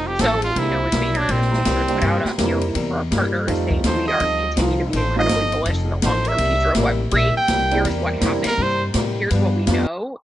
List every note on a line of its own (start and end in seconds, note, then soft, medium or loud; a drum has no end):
0.00 0.18 F1 medium
0.00 0.17 F3 medium
0.00 0.11 G3 medium
0.00 0.11 A3 medium
0.00 0.11 C4 soft
0.00 0.17 C4 medium
0.00 0.11 D#4 medium
0.00 0.17 D#4 medium
0.00 0.11 F4 medium
0.00 0.17 A4 medium
0.07 0.22 G4 medium
0.19 0.55 A1 medium
0.19 0.44 F3 medium
0.19 0.44 C4 medium
0.19 0.45 D#4 medium
0.19 0.43 A4 medium
0.19 0.45 A4 medium
0.19 kick soft
0.19 snare medium
0.19 hi-hat pedal medium
0.19 ride medium
0.42 0.60 F4 medium
0.42 ride soft
0.55 0.91 C2 medium
0.55 0.80 C3 soft
0.55 0.77 G3 medium
0.55 0.81 G3 soft
0.55 0.77 A#3 soft
0.55 0.81 A#3 soft
0.55 0.77 C4 soft
0.55 0.77 D4 soft
0.55 0.77 E4 medium
0.55 0.81 E4 soft
0.55 1.19 E4 medium
0.55 kick soft
0.55 ride medium
0.92 1.28 B1 medium
0.92 1.17 C3 medium
0.92 1.17 G3 medium
0.92 1.17 A#3 medium
0.92 1.18 E4 medium
0.92 kick soft
0.92 snare medium
0.92 hi-hat pedal soft
0.92 ride medium
1.15 1.33 D4 medium
1.15 ride soft
1.28 1.64 A#1 medium
1.28 1.53 C3 soft
1.28 1.54 G3 soft
1.28 1.54 A#3 soft
1.28 2.40 C4 medium
1.28 1.54 E4 medium
1.28 kick soft
1.28 ride medium
1.42 snare soft
1.51 1.61 G3 medium
1.51 1.61 C4 medium
1.51 1.61 E4 medium
1.51 1.61 A#4 loud
1.51 snare soft
1.65 2.01 C2 medium
1.65 1.90 C3 medium
1.65 1.90 G3 medium
1.65 1.90 A#3 medium
1.65 1.91 E4 medium
1.65 kick soft
1.65 snare medium
1.65 hi-hat pedal medium
1.65 ride medium
1.88 2.00 G3 medium
1.88 2.01 A#3 medium
1.88 2.01 C4 medium
1.88 2.01 D4 medium
1.88 2.01 G4 medium
1.88 ride soft
2.01 2.23 G2 medium
2.01 2.26 C3 medium
2.01 2.27 G3 soft
2.01 2.27 A#3 medium
2.01 2.27 E4 medium
2.01 kick soft
2.01 ride medium
2.25 muted upright bass stroke soft
2.25 snare medium
2.38 2.74 F2 medium
2.38 2.63 C3 medium
2.38 2.59 G3 medium
2.38 2.93 G3 medium
2.38 2.63 G3 medium
2.38 2.59 A#3 soft
2.38 2.63 A#3 medium
2.38 2.59 C4 soft
2.38 2.94 C4 medium
2.38 2.59 D4 soft
2.38 2.93 E4 medium
2.38 2.60 E4 medium
2.38 2.64 E4 medium
2.38 2.93 A#4 medium
2.38 kick soft
2.38 snare medium
2.38 hi-hat pedal medium
2.38 ride medium
2.61 ride soft
2.74 3.10 E2 medium
2.74 2.99 C3 soft
2.74 2.99 G3 medium
2.74 3.00 A#3 medium
2.74 3.00 E4 medium
2.74 kick soft
2.74 ride medium
3.11 3.47 G2 medium
3.11 3.35 C3 medium
3.11 3.36 G3 medium
3.11 3.36 A#3 medium
3.11 3.37 E4 medium
3.11 kick soft
3.11 snare medium
3.11 hi-hat pedal medium
3.11 ride medium
3.47 3.83 F2 medium
3.47 3.72 F3 soft
3.47 4.49 G3 medium
3.47 4.49 A3 soft
3.47 4.49 C4 medium
3.47 3.73 C4 medium
3.47 4.49 D#4 soft
3.47 3.73 D#4 soft
3.47 4.49 F4 medium
3.47 3.74 A4 medium
3.47 kick soft
3.47 ride medium
3.71 kick medium
3.84 4.20 D#2 medium
3.84 4.08 F3 medium
3.84 4.09 C4 medium
3.84 4.09 D#4 medium
3.84 4.10 A4 medium
3.84 4.07 C5 medium
3.84 kick soft
3.84 snare medium
3.84 hi-hat pedal medium
3.84 ride medium
4.08 4.54 D#5 medium
4.20 4.56 D2 medium
4.20 4.45 F3 soft
4.20 4.37 F3 medium
4.20 4.37 C4 medium
4.20 4.46 C4 soft
4.20 4.36 D#4 medium
4.20 4.46 D#4 soft
4.20 4.37 A4 medium
4.20 4.47 A4 medium
4.20 kick soft
4.20 ride medium
4.57 4.93 C2 medium
4.57 4.81 F3 medium
4.57 5.12 F3 medium
4.57 4.82 C4 medium
4.57 5.13 C4 medium
4.57 4.82 D#4 medium
4.57 5.13 D#4 medium
4.57 5.12 F4 loud
4.57 4.82 A4 medium
4.57 kick soft
4.57 snare medium
4.57 hi-hat pedal soft
4.57 ride medium
4.93 5.29 A1 medium
4.93 5.18 F3 soft
4.93 5.18 C4 soft
4.93 5.19 D#4 soft
4.93 5.19 A4 medium
4.93 5.17 C5 medium
4.93 kick soft
4.93 ride medium
5.16 5.29 G3 medium
5.16 5.29 A3 medium
5.16 5.29 C4 medium
5.16 5.29 D#4 medium
5.16 5.29 F4 medium
5.16 5.64 D#5 loud
5.29 5.65 G1 medium
5.29 5.54 F3 medium
5.29 5.55 C4 medium
5.29 5.55 D#4 medium
5.29 5.55 A4 medium
5.29 kick soft
5.29 snare medium
5.29 hi-hat pedal medium
5.29 ride medium
5.52 ride soft
5.66 6.02 F1 medium
5.66 5.91 F3 medium
5.66 5.91 C4 medium
5.66 5.92 D#4 medium
5.66 5.92 A4 medium
5.66 kick soft
5.66 ride medium
6.02 6.38 A1 medium
6.02 6.27 F3 medium
6.02 6.28 C4 medium
6.02 6.28 D#4 medium
6.02 6.28 A4 medium
6.02 6.29 C5 medium
6.02 kick soft
6.02 snare medium
6.02 hi-hat pedal medium
6.02 ride medium
6.25 6.73 G3 medium
6.25 6.73 C4 medium
6.25 6.73 E4 medium
6.25 6.73 A#4 medium
6.25 6.77 E5 medium
6.25 ride soft
6.38 6.75 C2 medium
6.38 6.63 C3 soft
6.38 6.64 G3 medium
6.38 6.65 A#3 medium
6.38 6.65 E4 medium
6.38 kick soft
6.38 ride medium
6.74 7.11 A1 medium
6.74 7.00 C3 medium
6.74 6.90 G3 medium
6.74 7.01 G3 medium
6.74 7.01 A#3 medium
6.74 6.91 C4 medium
6.74 6.90 E4 medium
6.74 7.01 E4 medium
6.74 6.91 A#4 medium
6.74 kick soft
6.74 snare medium
6.74 hi-hat pedal medium
6.74 ride medium
7.11 7.33 A#1 medium
7.11 7.36 C3 soft
7.11 7.37 G3 soft
7.11 7.38 A#3 medium
7.11 7.38 E4 medium
7.11 kick soft
7.11 ride medium
7.15 7.35 E5 medium
7.35 7.83 G5 medium
7.35 muted upright bass stroke soft
7.48 7.84 C2 medium
7.48 7.73 C3 medium
7.48 7.73 G3 medium
7.48 7.74 A#3 medium
7.48 7.74 E4 medium
7.48 kick soft
7.48 snare medium
7.48 hi-hat pedal soft
7.48 ride medium
7.71 7.84 G3 medium
7.71 7.84 A#3 medium
7.71 7.84 C4 medium
7.71 7.84 D4 medium
7.71 7.84 E4 medium
7.71 ride soft
7.84 8.21 E2 medium
7.84 8.09 C3 soft
7.84 8.86 G3 medium
7.84 8.10 G3 medium
7.84 8.11 A#3 soft
7.84 8.86 C4 medium
7.84 8.87 E4 medium
7.84 8.11 E4 medium
7.84 8.87 A#4 loud
7.84 kick soft
7.84 ride medium
8.20 8.43 F2 medium
8.20 8.46 C3 medium
8.20 8.42 G3 medium
8.20 8.46 G3 medium
8.20 8.42 A#3 medium
8.20 8.47 A#3 medium
8.20 8.42 C4 medium
8.20 8.42 D4 medium
8.20 8.42 E4 medium
8.20 8.47 E4 medium
8.20 kick soft
8.20 snare medium
8.20 hi-hat pedal medium
8.20 ride medium
8.44 8.64 A#4 medium
8.44 muted upright bass stroke soft
8.44 snare soft
8.44 ride medium
8.58 8.94 G2 medium
8.58 8.82 C3 soft
8.58 8.83 G3 soft
8.58 8.83 A#3 medium
8.58 8.84 E4 soft
8.58 kick soft
8.62 8.83 C5 medium
8.94 9.30 A2 medium
8.94 9.18 C3 medium
8.94 9.19 G3 medium
8.94 9.19 A#3 medium
8.94 9.19 E4 medium
8.94 kick soft
8.94 snare medium
8.94 hi-hat pedal medium
8.94 ride medium
9.30 9.55 G2 medium
9.30 9.67 G2 medium
9.30 9.55 F3 medium
9.30 9.85 G3 medium
9.30 9.56 B3 medium
9.30 9.86 D4 medium
9.30 9.57 D4 medium
9.30 9.85 F4 medium
9.30 9.86 B4 medium
9.30 kick soft
9.30 ride medium
9.66 9.87 F2 medium
9.66 9.87 G2 medium
9.66 9.87 F3 medium
9.66 9.87 G3 medium
9.66 9.87 A3 soft
9.66 9.87 B3 soft
9.66 9.87 B3 medium
9.66 9.87 D4 soft
9.66 9.87 D4 medium
9.66 9.87 F4 medium
9.66 kick soft
9.66 snare medium
9.66 hi-hat pedal medium
9.66 ride medium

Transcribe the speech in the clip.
So you know as vayner we sort of put out a pov for our partners saying we are continue to be incredibly bullish in the long-term future of web3 here's what happened here's what we know